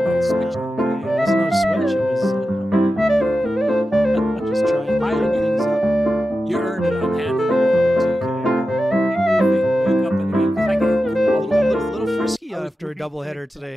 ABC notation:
X:1
M:2/4
L:1/16
Q:1/4=126
K:Dm
V:1 name="Clarinet"
c6 z2 | d e e2 f e c2- | c6 z2 | e d c2 B c/2 d/2 c z |
d c B2 A c2 z | c B2 c3 d2- | d6 z2 | c B A2 G A c2- |
c6 z2 | c d e2 f e c2- | c6 z2 | e d c2 B c2 z |
d c B2 A B2 z |]
V:2 name="Upright piano"
z2 [A,CF] z3 [A,CF] z | z2 [G,CE] z3 [G,CE] z | z2 [G,CG] z3 [G,CE] z | z2 [A,DF] z3 [A,DF] z |
z2 [A,DF] z3 [A,DF] z | z2 [A,DF] z3 [A,DF] z | z2 [A,DF] z3 [A,DF] z | z2 [A,CF] z3 [A,CF] z |
z2 [A,CF] z3 [A,CF] z | z2 [G,CE] z3 [G,CE] z | z2 [G,CE] z3 [G,CE] z | z2 [A,DF] z3 [A,DG] z |
z2 [A,DF] z3 [A,DF] z |]
V:3 name="Upright piano" clef=bass
F,,4 C,4 | C,4 G,,4 | C,4 G,,4 | D,,4 A,,4 |
D,,4 A,,4 | D,,4 A,,4 | D,,4 A,,4 | F,,4 C,4 |
F,,4 C,4 | C,4 G,,4 | C,4 G,,4 | D,,4 A,,4 |
D,,4 A,,4 |]